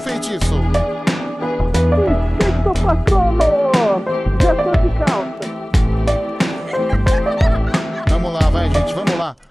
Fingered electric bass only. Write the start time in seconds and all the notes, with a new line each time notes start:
0.41 E1
1.59 E1
1.74 E2
2.08 E1
2.41 E1
2.74 E1
3.08 A1
4.26 G1
4.74 A1
5.74 A1
6.92 G1
7.41 A1
8.41 E1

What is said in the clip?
feitiço. Expecto patrono. Já tô de calça. Vamos lá, vai, gente, vamos lá.